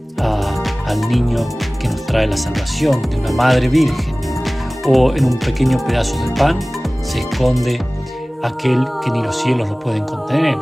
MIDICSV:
0, 0, Header, 1, 6, 480
1, 0, Start_track
1, 0, Tempo, 476190
1, 184, Time_signature, 4, 2, 24, 8
1, 10035, End_track
2, 0, Start_track
2, 0, Title_t, "String section"
2, 0, Program_c, 0, 48
2, 184, Note_on_c, 0, 82, 81
2, 185, Note_on_c, 0, 67, 75
2, 185, Note_on_c, 0, 77, 67
2, 1135, Note_off_c, 0, 77, 0
2, 1135, Note_off_c, 0, 82, 0
2, 1144, Note_on_c, 0, 81, 83
2, 1147, Note_on_c, 0, 72, 70
2, 2095, Note_off_c, 0, 81, 0
2, 2096, Note_off_c, 0, 72, 0
2, 2100, Note_on_c, 0, 82, 79
2, 2101, Note_on_c, 0, 77, 67
2, 3036, Note_off_c, 0, 67, 0
2, 3053, Note_off_c, 0, 77, 0
2, 3053, Note_off_c, 0, 82, 0
2, 3059, Note_on_c, 0, 84, 85
2, 3062, Note_on_c, 0, 65, 74
2, 3063, Note_on_c, 0, 74, 71
2, 4012, Note_off_c, 0, 84, 0
2, 4013, Note_off_c, 0, 65, 0
2, 4014, Note_off_c, 0, 74, 0
2, 4022, Note_on_c, 0, 82, 83
2, 4026, Note_on_c, 0, 67, 77
2, 4026, Note_on_c, 0, 77, 68
2, 4974, Note_off_c, 0, 82, 0
2, 4975, Note_off_c, 0, 77, 0
2, 4983, Note_on_c, 0, 81, 85
2, 4985, Note_on_c, 0, 72, 71
2, 5934, Note_off_c, 0, 81, 0
2, 5935, Note_off_c, 0, 72, 0
2, 5944, Note_on_c, 0, 82, 85
2, 5947, Note_on_c, 0, 77, 67
2, 6876, Note_off_c, 0, 67, 0
2, 6895, Note_off_c, 0, 82, 0
2, 6896, Note_off_c, 0, 77, 0
2, 6903, Note_on_c, 0, 84, 84
2, 6904, Note_on_c, 0, 65, 79
2, 6904, Note_on_c, 0, 74, 71
2, 7854, Note_off_c, 0, 65, 0
2, 7854, Note_off_c, 0, 74, 0
2, 7854, Note_off_c, 0, 84, 0
2, 7865, Note_on_c, 0, 67, 70
2, 7865, Note_on_c, 0, 77, 63
2, 7868, Note_on_c, 0, 82, 76
2, 8088, Note_off_c, 0, 67, 0
2, 8088, Note_off_c, 0, 77, 0
2, 8089, Note_off_c, 0, 82, 0
2, 10035, End_track
3, 0, Start_track
3, 0, Title_t, "Reed electric piano"
3, 0, Program_c, 1, 4
3, 177, Note_on_c, 1, 58, 80
3, 183, Note_on_c, 1, 62, 75
3, 188, Note_on_c, 1, 65, 71
3, 194, Note_on_c, 1, 67, 87
3, 1098, Note_off_c, 1, 58, 0
3, 1100, Note_off_c, 1, 62, 0
3, 1103, Note_off_c, 1, 65, 0
3, 1106, Note_off_c, 1, 67, 0
3, 1138, Note_on_c, 1, 57, 81
3, 1142, Note_on_c, 1, 60, 74
3, 1148, Note_on_c, 1, 64, 75
3, 1153, Note_on_c, 1, 67, 94
3, 2058, Note_off_c, 1, 57, 0
3, 2060, Note_off_c, 1, 60, 0
3, 2063, Note_off_c, 1, 64, 0
3, 2066, Note_off_c, 1, 67, 0
3, 2099, Note_on_c, 1, 58, 79
3, 2104, Note_on_c, 1, 62, 75
3, 2109, Note_on_c, 1, 65, 76
3, 2115, Note_on_c, 1, 67, 92
3, 3019, Note_off_c, 1, 58, 0
3, 3021, Note_off_c, 1, 62, 0
3, 3023, Note_off_c, 1, 65, 0
3, 3027, Note_off_c, 1, 67, 0
3, 3056, Note_on_c, 1, 60, 81
3, 3061, Note_on_c, 1, 62, 73
3, 3068, Note_on_c, 1, 65, 76
3, 3073, Note_on_c, 1, 69, 91
3, 3977, Note_off_c, 1, 60, 0
3, 3980, Note_off_c, 1, 62, 0
3, 3983, Note_off_c, 1, 65, 0
3, 3986, Note_off_c, 1, 69, 0
3, 4012, Note_on_c, 1, 58, 82
3, 4020, Note_on_c, 1, 62, 73
3, 4025, Note_on_c, 1, 65, 72
3, 4030, Note_on_c, 1, 67, 93
3, 4935, Note_off_c, 1, 58, 0
3, 4939, Note_off_c, 1, 62, 0
3, 4941, Note_off_c, 1, 65, 0
3, 4944, Note_off_c, 1, 67, 0
3, 4977, Note_on_c, 1, 57, 80
3, 4979, Note_on_c, 1, 60, 75
3, 4986, Note_on_c, 1, 64, 79
3, 4992, Note_on_c, 1, 67, 92
3, 5897, Note_off_c, 1, 57, 0
3, 5899, Note_off_c, 1, 60, 0
3, 5902, Note_off_c, 1, 64, 0
3, 5905, Note_off_c, 1, 67, 0
3, 5937, Note_on_c, 1, 58, 82
3, 5941, Note_on_c, 1, 62, 75
3, 5947, Note_on_c, 1, 65, 79
3, 5953, Note_on_c, 1, 67, 95
3, 6858, Note_off_c, 1, 58, 0
3, 6859, Note_off_c, 1, 62, 0
3, 6862, Note_off_c, 1, 65, 0
3, 6866, Note_off_c, 1, 67, 0
3, 6897, Note_on_c, 1, 60, 82
3, 6903, Note_on_c, 1, 62, 77
3, 6907, Note_on_c, 1, 65, 74
3, 6912, Note_on_c, 1, 69, 89
3, 7818, Note_off_c, 1, 60, 0
3, 7821, Note_off_c, 1, 62, 0
3, 7822, Note_off_c, 1, 65, 0
3, 7825, Note_off_c, 1, 69, 0
3, 7855, Note_on_c, 1, 58, 85
3, 7863, Note_on_c, 1, 62, 81
3, 7870, Note_on_c, 1, 65, 81
3, 7878, Note_on_c, 1, 67, 97
3, 8043, Note_off_c, 1, 58, 0
3, 8047, Note_off_c, 1, 62, 0
3, 8050, Note_off_c, 1, 65, 0
3, 8055, Note_off_c, 1, 67, 0
3, 10035, End_track
4, 0, Start_track
4, 0, Title_t, "Slap bass"
4, 0, Program_c, 2, 36
4, 183, Note_on_c, 2, 31, 99
4, 284, Note_off_c, 2, 31, 0
4, 428, Note_on_c, 2, 38, 81
4, 526, Note_off_c, 2, 38, 0
4, 560, Note_on_c, 2, 34, 95
4, 640, Note_off_c, 2, 34, 0
4, 797, Note_on_c, 2, 31, 80
4, 878, Note_off_c, 2, 31, 0
4, 1144, Note_on_c, 2, 33, 88
4, 1244, Note_off_c, 2, 33, 0
4, 1385, Note_on_c, 2, 31, 93
4, 1485, Note_off_c, 2, 31, 0
4, 1866, Note_on_c, 2, 33, 79
4, 1965, Note_off_c, 2, 33, 0
4, 2103, Note_on_c, 2, 31, 104
4, 2203, Note_off_c, 2, 31, 0
4, 2342, Note_on_c, 2, 38, 78
4, 2443, Note_off_c, 2, 38, 0
4, 2477, Note_on_c, 2, 34, 97
4, 2558, Note_off_c, 2, 34, 0
4, 2718, Note_on_c, 2, 31, 85
4, 2799, Note_off_c, 2, 31, 0
4, 3306, Note_on_c, 2, 38, 83
4, 3405, Note_off_c, 2, 38, 0
4, 3915, Note_on_c, 2, 33, 100
4, 3997, Note_off_c, 2, 33, 0
4, 4022, Note_on_c, 2, 31, 103
4, 4123, Note_off_c, 2, 31, 0
4, 4263, Note_on_c, 2, 38, 85
4, 4363, Note_off_c, 2, 38, 0
4, 4396, Note_on_c, 2, 34, 101
4, 4477, Note_off_c, 2, 34, 0
4, 4636, Note_on_c, 2, 31, 82
4, 4717, Note_off_c, 2, 31, 0
4, 4981, Note_on_c, 2, 33, 93
4, 5082, Note_off_c, 2, 33, 0
4, 5222, Note_on_c, 2, 31, 95
4, 5323, Note_off_c, 2, 31, 0
4, 5702, Note_on_c, 2, 33, 83
4, 5803, Note_off_c, 2, 33, 0
4, 5942, Note_on_c, 2, 31, 101
4, 6043, Note_off_c, 2, 31, 0
4, 6187, Note_on_c, 2, 38, 85
4, 6285, Note_off_c, 2, 38, 0
4, 6318, Note_on_c, 2, 34, 103
4, 6398, Note_off_c, 2, 34, 0
4, 6558, Note_on_c, 2, 31, 87
4, 6638, Note_off_c, 2, 31, 0
4, 7144, Note_on_c, 2, 38, 82
4, 7244, Note_off_c, 2, 38, 0
4, 7383, Note_on_c, 2, 36, 102
4, 7483, Note_off_c, 2, 36, 0
4, 7863, Note_on_c, 2, 31, 97
4, 8087, Note_off_c, 2, 31, 0
4, 10035, End_track
5, 0, Start_track
5, 0, Title_t, "Muted slap bass strokes"
5, 3197, Note_on_c, 9, 29, 44
5, 3298, Note_off_c, 9, 29, 0
5, 3786, Note_on_c, 9, 29, 42
5, 3887, Note_off_c, 9, 29, 0
5, 7038, Note_on_c, 9, 29, 44
5, 7139, Note_off_c, 9, 29, 0
5, 7281, Note_on_c, 9, 29, 44
5, 7382, Note_off_c, 9, 29, 0
5, 10035, End_track
6, 0, Start_track
6, 0, Title_t, "Drums"
6, 184, Note_on_c, 9, 36, 119
6, 185, Note_on_c, 9, 42, 70
6, 187, Note_on_c, 9, 69, 55
6, 285, Note_off_c, 9, 36, 0
6, 286, Note_off_c, 9, 42, 0
6, 288, Note_off_c, 9, 69, 0
6, 321, Note_on_c, 9, 69, 35
6, 422, Note_off_c, 9, 69, 0
6, 424, Note_on_c, 9, 46, 108
6, 525, Note_off_c, 9, 46, 0
6, 558, Note_on_c, 9, 69, 66
6, 659, Note_off_c, 9, 69, 0
6, 664, Note_on_c, 9, 36, 115
6, 667, Note_on_c, 9, 69, 59
6, 668, Note_on_c, 9, 39, 127
6, 764, Note_off_c, 9, 36, 0
6, 768, Note_off_c, 9, 69, 0
6, 769, Note_off_c, 9, 39, 0
6, 796, Note_on_c, 9, 76, 63
6, 798, Note_on_c, 9, 69, 34
6, 896, Note_off_c, 9, 76, 0
6, 899, Note_off_c, 9, 69, 0
6, 903, Note_on_c, 9, 46, 111
6, 1004, Note_off_c, 9, 46, 0
6, 1035, Note_on_c, 9, 42, 56
6, 1035, Note_on_c, 9, 76, 80
6, 1038, Note_on_c, 9, 69, 70
6, 1136, Note_off_c, 9, 42, 0
6, 1136, Note_off_c, 9, 76, 0
6, 1139, Note_off_c, 9, 69, 0
6, 1143, Note_on_c, 9, 36, 121
6, 1144, Note_on_c, 9, 42, 70
6, 1146, Note_on_c, 9, 69, 55
6, 1244, Note_off_c, 9, 36, 0
6, 1245, Note_off_c, 9, 42, 0
6, 1247, Note_off_c, 9, 69, 0
6, 1278, Note_on_c, 9, 69, 34
6, 1379, Note_off_c, 9, 69, 0
6, 1383, Note_on_c, 9, 46, 102
6, 1484, Note_off_c, 9, 46, 0
6, 1516, Note_on_c, 9, 42, 57
6, 1518, Note_on_c, 9, 69, 71
6, 1617, Note_off_c, 9, 42, 0
6, 1619, Note_off_c, 9, 69, 0
6, 1623, Note_on_c, 9, 36, 115
6, 1624, Note_on_c, 9, 42, 74
6, 1626, Note_on_c, 9, 69, 61
6, 1627, Note_on_c, 9, 39, 127
6, 1724, Note_off_c, 9, 36, 0
6, 1725, Note_off_c, 9, 42, 0
6, 1727, Note_off_c, 9, 69, 0
6, 1728, Note_off_c, 9, 39, 0
6, 1756, Note_on_c, 9, 42, 59
6, 1758, Note_on_c, 9, 69, 36
6, 1857, Note_off_c, 9, 42, 0
6, 1859, Note_off_c, 9, 69, 0
6, 1862, Note_on_c, 9, 46, 104
6, 1931, Note_on_c, 9, 42, 68
6, 1963, Note_off_c, 9, 46, 0
6, 1997, Note_off_c, 9, 42, 0
6, 1997, Note_on_c, 9, 42, 55
6, 2000, Note_on_c, 9, 69, 66
6, 2098, Note_off_c, 9, 42, 0
6, 2100, Note_off_c, 9, 69, 0
6, 2102, Note_on_c, 9, 36, 127
6, 2102, Note_on_c, 9, 42, 67
6, 2104, Note_on_c, 9, 69, 55
6, 2203, Note_off_c, 9, 36, 0
6, 2203, Note_off_c, 9, 42, 0
6, 2205, Note_off_c, 9, 69, 0
6, 2237, Note_on_c, 9, 69, 33
6, 2338, Note_off_c, 9, 69, 0
6, 2341, Note_on_c, 9, 46, 104
6, 2442, Note_off_c, 9, 46, 0
6, 2476, Note_on_c, 9, 69, 64
6, 2577, Note_off_c, 9, 69, 0
6, 2583, Note_on_c, 9, 36, 126
6, 2583, Note_on_c, 9, 69, 56
6, 2584, Note_on_c, 9, 39, 127
6, 2684, Note_off_c, 9, 36, 0
6, 2684, Note_off_c, 9, 69, 0
6, 2685, Note_off_c, 9, 39, 0
6, 2712, Note_on_c, 9, 76, 68
6, 2714, Note_on_c, 9, 69, 31
6, 2813, Note_off_c, 9, 76, 0
6, 2815, Note_off_c, 9, 69, 0
6, 2817, Note_on_c, 9, 46, 112
6, 2918, Note_off_c, 9, 46, 0
6, 2950, Note_on_c, 9, 42, 53
6, 2950, Note_on_c, 9, 76, 79
6, 2952, Note_on_c, 9, 69, 66
6, 3050, Note_off_c, 9, 42, 0
6, 3050, Note_off_c, 9, 76, 0
6, 3053, Note_off_c, 9, 69, 0
6, 3060, Note_on_c, 9, 42, 67
6, 3062, Note_on_c, 9, 36, 127
6, 3063, Note_on_c, 9, 69, 56
6, 3161, Note_off_c, 9, 42, 0
6, 3163, Note_off_c, 9, 36, 0
6, 3163, Note_off_c, 9, 69, 0
6, 3192, Note_on_c, 9, 69, 34
6, 3292, Note_off_c, 9, 69, 0
6, 3297, Note_on_c, 9, 46, 105
6, 3398, Note_off_c, 9, 46, 0
6, 3431, Note_on_c, 9, 42, 53
6, 3434, Note_on_c, 9, 69, 66
6, 3532, Note_off_c, 9, 42, 0
6, 3535, Note_off_c, 9, 69, 0
6, 3540, Note_on_c, 9, 42, 68
6, 3542, Note_on_c, 9, 36, 123
6, 3542, Note_on_c, 9, 69, 59
6, 3543, Note_on_c, 9, 39, 127
6, 3640, Note_off_c, 9, 42, 0
6, 3643, Note_off_c, 9, 36, 0
6, 3643, Note_off_c, 9, 69, 0
6, 3644, Note_off_c, 9, 39, 0
6, 3671, Note_on_c, 9, 42, 59
6, 3673, Note_on_c, 9, 69, 35
6, 3771, Note_off_c, 9, 42, 0
6, 3774, Note_off_c, 9, 69, 0
6, 3779, Note_on_c, 9, 46, 113
6, 3846, Note_on_c, 9, 42, 65
6, 3879, Note_off_c, 9, 46, 0
6, 3911, Note_off_c, 9, 42, 0
6, 3911, Note_on_c, 9, 42, 53
6, 3914, Note_on_c, 9, 69, 65
6, 4012, Note_off_c, 9, 42, 0
6, 4014, Note_off_c, 9, 69, 0
6, 4020, Note_on_c, 9, 42, 65
6, 4022, Note_on_c, 9, 36, 127
6, 4022, Note_on_c, 9, 69, 55
6, 4121, Note_off_c, 9, 42, 0
6, 4122, Note_off_c, 9, 36, 0
6, 4123, Note_off_c, 9, 69, 0
6, 4157, Note_on_c, 9, 69, 34
6, 4258, Note_off_c, 9, 69, 0
6, 4259, Note_on_c, 9, 46, 115
6, 4360, Note_off_c, 9, 46, 0
6, 4394, Note_on_c, 9, 69, 66
6, 4495, Note_off_c, 9, 69, 0
6, 4501, Note_on_c, 9, 69, 57
6, 4502, Note_on_c, 9, 36, 127
6, 4502, Note_on_c, 9, 39, 125
6, 4602, Note_off_c, 9, 36, 0
6, 4602, Note_off_c, 9, 69, 0
6, 4603, Note_off_c, 9, 39, 0
6, 4634, Note_on_c, 9, 76, 69
6, 4637, Note_on_c, 9, 69, 33
6, 4735, Note_off_c, 9, 76, 0
6, 4738, Note_off_c, 9, 69, 0
6, 4740, Note_on_c, 9, 46, 119
6, 4841, Note_off_c, 9, 46, 0
6, 4875, Note_on_c, 9, 42, 53
6, 4875, Note_on_c, 9, 76, 87
6, 4877, Note_on_c, 9, 69, 65
6, 4975, Note_off_c, 9, 42, 0
6, 4975, Note_off_c, 9, 76, 0
6, 4978, Note_off_c, 9, 69, 0
6, 4982, Note_on_c, 9, 36, 127
6, 4985, Note_on_c, 9, 42, 64
6, 4987, Note_on_c, 9, 69, 54
6, 5082, Note_off_c, 9, 36, 0
6, 5086, Note_off_c, 9, 42, 0
6, 5088, Note_off_c, 9, 69, 0
6, 5122, Note_on_c, 9, 69, 34
6, 5222, Note_off_c, 9, 69, 0
6, 5223, Note_on_c, 9, 46, 107
6, 5324, Note_off_c, 9, 46, 0
6, 5358, Note_on_c, 9, 42, 55
6, 5360, Note_on_c, 9, 69, 64
6, 5459, Note_off_c, 9, 42, 0
6, 5461, Note_off_c, 9, 69, 0
6, 5462, Note_on_c, 9, 36, 125
6, 5464, Note_on_c, 9, 42, 68
6, 5466, Note_on_c, 9, 69, 54
6, 5467, Note_on_c, 9, 39, 127
6, 5563, Note_off_c, 9, 36, 0
6, 5565, Note_off_c, 9, 42, 0
6, 5567, Note_off_c, 9, 69, 0
6, 5568, Note_off_c, 9, 39, 0
6, 5596, Note_on_c, 9, 42, 55
6, 5598, Note_on_c, 9, 69, 34
6, 5697, Note_off_c, 9, 42, 0
6, 5699, Note_off_c, 9, 69, 0
6, 5702, Note_on_c, 9, 46, 108
6, 5768, Note_on_c, 9, 42, 60
6, 5803, Note_off_c, 9, 46, 0
6, 5834, Note_off_c, 9, 42, 0
6, 5834, Note_on_c, 9, 42, 52
6, 5836, Note_on_c, 9, 69, 65
6, 5935, Note_off_c, 9, 42, 0
6, 5937, Note_off_c, 9, 69, 0
6, 5940, Note_on_c, 9, 42, 64
6, 5942, Note_on_c, 9, 36, 126
6, 5942, Note_on_c, 9, 69, 57
6, 6041, Note_off_c, 9, 42, 0
6, 6043, Note_off_c, 9, 36, 0
6, 6043, Note_off_c, 9, 69, 0
6, 6076, Note_on_c, 9, 69, 33
6, 6177, Note_off_c, 9, 69, 0
6, 6180, Note_on_c, 9, 46, 109
6, 6280, Note_off_c, 9, 46, 0
6, 6316, Note_on_c, 9, 69, 66
6, 6417, Note_off_c, 9, 69, 0
6, 6423, Note_on_c, 9, 36, 127
6, 6424, Note_on_c, 9, 69, 56
6, 6425, Note_on_c, 9, 39, 121
6, 6524, Note_off_c, 9, 36, 0
6, 6525, Note_off_c, 9, 69, 0
6, 6526, Note_off_c, 9, 39, 0
6, 6553, Note_on_c, 9, 76, 69
6, 6555, Note_on_c, 9, 69, 32
6, 6654, Note_off_c, 9, 76, 0
6, 6656, Note_off_c, 9, 69, 0
6, 6661, Note_on_c, 9, 46, 114
6, 6762, Note_off_c, 9, 46, 0
6, 6793, Note_on_c, 9, 42, 51
6, 6793, Note_on_c, 9, 76, 86
6, 6796, Note_on_c, 9, 69, 68
6, 6894, Note_off_c, 9, 42, 0
6, 6894, Note_off_c, 9, 76, 0
6, 6897, Note_off_c, 9, 69, 0
6, 6902, Note_on_c, 9, 42, 66
6, 6903, Note_on_c, 9, 36, 127
6, 6905, Note_on_c, 9, 69, 56
6, 7003, Note_off_c, 9, 36, 0
6, 7003, Note_off_c, 9, 42, 0
6, 7005, Note_off_c, 9, 69, 0
6, 7037, Note_on_c, 9, 69, 34
6, 7138, Note_off_c, 9, 69, 0
6, 7143, Note_on_c, 9, 46, 112
6, 7243, Note_off_c, 9, 46, 0
6, 7277, Note_on_c, 9, 42, 52
6, 7280, Note_on_c, 9, 69, 68
6, 7378, Note_off_c, 9, 42, 0
6, 7380, Note_off_c, 9, 69, 0
6, 7383, Note_on_c, 9, 36, 124
6, 7384, Note_on_c, 9, 42, 67
6, 7386, Note_on_c, 9, 69, 58
6, 7387, Note_on_c, 9, 39, 122
6, 7483, Note_off_c, 9, 36, 0
6, 7485, Note_off_c, 9, 42, 0
6, 7487, Note_off_c, 9, 69, 0
6, 7488, Note_off_c, 9, 39, 0
6, 7516, Note_on_c, 9, 42, 53
6, 7518, Note_on_c, 9, 69, 36
6, 7617, Note_off_c, 9, 42, 0
6, 7619, Note_off_c, 9, 69, 0
6, 7624, Note_on_c, 9, 46, 106
6, 7692, Note_on_c, 9, 42, 61
6, 7724, Note_off_c, 9, 46, 0
6, 7757, Note_off_c, 9, 42, 0
6, 7757, Note_on_c, 9, 42, 49
6, 7760, Note_on_c, 9, 69, 66
6, 7858, Note_off_c, 9, 42, 0
6, 7861, Note_off_c, 9, 69, 0
6, 7863, Note_on_c, 9, 36, 117
6, 7964, Note_off_c, 9, 36, 0
6, 10035, End_track
0, 0, End_of_file